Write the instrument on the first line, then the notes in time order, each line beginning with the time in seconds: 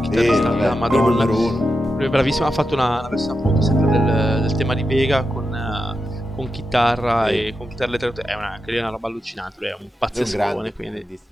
grand piano
Already playing: D#1 D#2 G3 C#4 D#4 C#5 D#5 C#6 D#6
0.29 G3 C#4 D#4 D#5 D#6
0.90 A#2 C5 C6
1.60 G3 C#4 D#4
2.30 A#4 A#5
3.11 G3 C#4 D#4
3.45 G#1
3.53 D#2
3.60 G#3
3.68 C4
3.76 D#4
3.83 G#4
3.88 G#5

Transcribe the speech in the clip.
chitarrista eh, della Madonna. Lui è bravissimo, ha fatto una, una versione appunto sempre del, del tema di Vega con... Uh, con chitarra Sì. e con chitarra elettrica. È una, è una roba allucinante, lui è un pazzescone, grande, quindi...